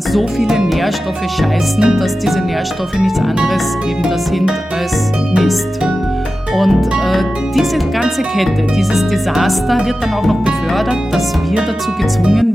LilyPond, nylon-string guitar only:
\new Staff \with { instrumentName = "Nylon-string guitar" } { \time 4/4 \key bes \minor \tempo 4 = 136 <f aes des' f'>8 <aes des' f'>8 <f aes des' f'>8 <aes des' f'>8 r4 <ees bes des' ges'>8 <bes des' ges'>8 | <ees ges c' ees' aes'>8 <c' ees' aes'>8 <ees ges c' ees' aes'>8 <c' ees' aes'>8 r4 <c ees a c' f'>8 <a c' f'>8 | <f aes des' f'>8 <aes des' f'>8 <f aes des' f'>8 <aes des' f'>8 r4 <ees bes des' ges'>8 <bes des' ges'>8 | <ees ges c' ees' aes'>8 <c' ees'>8 <ees ges c' ees' aes'>8 <c' ees' aes'>8 r4 <c ees a c' f'>8 <a c' f'>8 |
<f aes des' f'>8 <aes des' f'>8 <f aes des' f'>8 <aes des' f'>8 r4 <ees bes des' ges'>8 <bes des' ges'>8 | <ees ges c' ees' aes'>8 <c' ees' aes'>8 <ees ges c' ees' aes'>8 <c' ees' aes'>8 r4 <c ees a c' f'>8 <a c' f'>8 | <f aes des' f'>8 <aes des'>8 <f aes des' f'>8 <aes des' f'>8 r4 <ees bes des' ges'>8 <bes des' ges'>8 | }